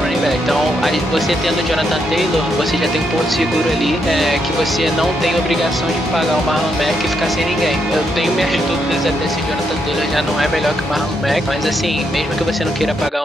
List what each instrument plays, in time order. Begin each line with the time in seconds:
Already playing: picked electric bass B1, distorted electric guitar B2 F#3 B3, lead electric guitar C#5
0.00 lead electric guitar C#4
0.14 picked electric bass B1, distorted electric guitar B2 F#3 B3, snare
0.31 picked electric bass B1, distorted electric guitar B2 F#3 B3, lead electric guitar B3 B4, kick, ride
0.47 picked electric bass B1, distorted electric guitar B2 F#3 B3, snare
0.57 kick
0.64 picked electric bass B1, distorted electric guitar B2 F#3 B3, kick, ride
0.82 picked electric bass B1, distorted electric guitar B2 F#3 B3, snare
0.98 picked electric bass B1, distorted electric guitar B2 F#3 B3, kick, ride
1.15 picked electric bass G#1, distorted electric guitar G#2 D#3 G#3, lead electric guitar D#4, snare
1.20 lead electric guitar D#5
1.32 picked electric bass G#1, distorted electric guitar G#2 D#3 G#3, lead electric guitar D#4, kick, crash
1.36 lead electric guitar D#5
1.49 picked electric bass G#1, distorted electric guitar G#2 D#3 G#3, snare
1.66 picked electric bass G#1, distorted electric guitar G#2 D#3 G#3, kick, ride
1.83 picked electric bass G#1, distorted electric guitar G#2 D#3 G#3, lead electric guitar F#4 F#5, snare
1.92 kick
1.99 picked electric bass G#1, distorted electric guitar G#2 D#3 G#3, kick, ride
2.04 lead electric guitar G#4 G#5
2.16 picked electric bass G#1, distorted electric guitar G#2 D#3 G#3, snare
2.33 picked electric bass G#1, distorted electric guitar G#2 D#3 G#3, lead electric guitar G#4, kick, ride
2.37 lead electric guitar G#5
2.50 picked electric bass C2, distorted electric guitar G#2 D#3 G#3, snare
2.66 picked electric bass A#1, distorted electric guitar A#2 F3 A#3, lead electric guitar F4, kick, ride
2.70 lead electric guitar F5
2.84 picked electric bass A#1, distorted electric guitar A#2 F3 A#3, snare
3.01 picked electric bass A#1, distorted electric guitar A#2 F3 A#3, kick, ride
3.18 picked electric bass A#1, distorted electric guitar A#2 F3 A#3, snare
3.27 kick
3.35 picked electric bass A#1, distorted electric guitar A#2 F3 A#3, lead electric guitar F4 F5, kick, ride
3.52 picked electric bass A#1, distorted electric guitar A#2 F3 A#3, snare
3.69 picked electric bass A#1, distorted electric guitar A#2 F3 A#3, kick, snare
3.85 picked electric bass A#1, distorted electric guitar A#2 F3 A#3, floor tom
4.01 picked electric bass C#1, distorted electric guitar C#2 G#2 C#3, lead electric guitar C#4 C#5, kick, crash
4.19 picked electric bass C#1, distorted electric guitar C#2 G#2 C#3, lead electric guitar F5, snare
4.23 lead electric guitar F4
4.34 picked electric bass C#1, distorted electric guitar C#2 G#2 C#3, lead electric guitar A#4, kick, ride
4.39 lead electric guitar A#5
4.52 picked electric bass C#1, distorted electric guitar C#2 G#2 C#3, snare
4.62 kick
4.69 picked electric bass C#1, distorted electric guitar C#2 G#2 C#3, lead electric guitar G#4 G#5, kick, ride
4.86 picked electric bass C#1, distorted electric guitar C#2 G#2 C#3, snare
5.02 picked electric bass C#1, distorted electric guitar C#2 G#2 C#3, lead electric guitar F4 F5, kick, ride
5.19 picked electric bass C#1, distorted electric guitar C#2 G#2 C#3, snare
5.35 picked electric bass B1, distorted electric guitar B2 F#3 B3, kick, ride
5.40 lead electric guitar D#4 D#5
5.54 picked electric bass B1, distorted electric guitar B2 F#3 B3, lead electric guitar D#5, snare
5.58 lead electric guitar D#4
5.70 picked electric bass B1, distorted electric guitar B2 F#3 B3, kick, ride
5.87 picked electric bass B1, distorted electric guitar B2 F#3 B3, snare
5.97 kick
6.05 picked electric bass B1, distorted electric guitar B2 F#3 B3, kick, ride
6.22 picked electric bass B1, distorted electric guitar B2 F#3 B3, snare
6.39 picked electric bass G1, distorted electric guitar B2 F#3 B3, kick, ride
6.56 picked electric bass G#1, distorted electric guitar G#2 D#3 G#3, snare
6.73 picked electric bass G#1, distorted electric guitar G#2 D#3 G#3, kick, crash
6.89 picked electric bass G#1, distorted electric guitar G#2 D#3 G#3, lead electric guitar F4 F5, snare
7.06 picked electric bass G#1, distorted electric guitar G#2 D#3 G#3, kick, ride
7.23 picked electric bass G#1, distorted electric guitar G#2 D#3 G#3, lead electric guitar F4 F5, snare
7.32 kick
7.39 picked electric bass G#1, distorted electric guitar G#2 D#3 G#3, kick, ride
7.55 picked electric bass G#1, distorted electric guitar G#2 D#3 G#3, lead electric guitar F4 F5, snare
7.74 picked electric bass G#1, distorted electric guitar G#2 D#3 G#3, kick, ride
7.91 picked electric bass C2, distorted electric guitar G#2 D#3 G#3, lead electric guitar D#4 D#5, snare
8.07 picked electric bass A#1, distorted electric guitar A#2 F3 A#3, kick, ride
8.24 picked electric bass A#1, distorted electric guitar A#2 F3 A#3, snare
8.34 lead electric guitar C#4 C#5
8.41 picked electric bass A#1, distorted electric guitar A#2 F3 A#3, kick, ride
8.56 picked electric bass A#1, distorted electric guitar A#2 F3 A#3, lead electric guitar C#4 C#5, snare
8.66 kick
8.73 picked electric bass C#1, distorted electric guitar C#2 G#2 C#3, kick, ride
8.91 picked electric bass C#1, distorted electric guitar C#2 G#2 C#3, snare
9.08 picked electric bass C#1, distorted electric guitar C#2 G#2 C#3, kick, snare
9.25 picked electric bass C#1, distorted electric guitar C#2 G#2 C#3, snare
9.42 picked electric bass C#1, distorted electric guitar C#2 G#2 C#3, kick, open hi-hat
9.59 distorted electric guitar C#2 G#2 C#3, snare
9.76 picked electric bass C#1, distorted electric guitar C#2 G#2 C#3, kick, open hi-hat
9.92 picked electric bass C#1, distorted electric guitar C#2 G#2 C#3, snare
10.10 picked electric bass C#1, distorted electric guitar C#2 G#2 C#3, kick, open hi-hat
10.27 picked electric bass C#2, distorted electric guitar C#2 G#2 C#3, snare
10.44 picked electric bass C#1, distorted electric guitar C#2 G#2 C#3, kick, snare
10.60 picked electric bass B1, distorted electric guitar C#2 G#2 C#3, snare
10.77 picked electric bass C#1, distorted electric guitar C#2 G#2 C#3, kick, open hi-hat
10.95 picked electric bass C#1, distorted electric guitar C#2 G#2, snare
11.03 kick
11.11 picked electric bass C#1, distorted electric guitar C#2 G#2, kick, open hi-hat
11.28 picked electric bass B1, distorted electric guitar C#2 G#2, snare
11.45 picked electric bass C#1, distorted electric guitar C#2 G#2 C#3, kick, open hi-hat
11.63 picked electric bass C#1, distorted electric guitar C#2 G#2, snare
11.71 kick
11.80 picked electric bass C#1, distorted electric guitar C#2 G#2, kick, open hi-hat
11.97 distorted electric guitar C#2 G#2, picked electric bass C#2, snare
12.12 picked electric bass C#1, distorted electric guitar C#2 G#2 C#3, kick, open hi-hat
12.30 picked electric bass C#1, distorted electric guitar C#2 G#2, snare
12.39 kick
12.46 picked electric bass C#1, distorted electric guitar C#2 G#2, kick, open hi-hat
12.63 picked electric bass C#1, distorted electric guitar C#2 G#2, snare
12.80 picked electric bass C#1, distorted electric guitar C#2 G#2, kick, open hi-hat
12.99 picked electric bass C#1, distorted electric guitar C#2 G#2 C#3, snare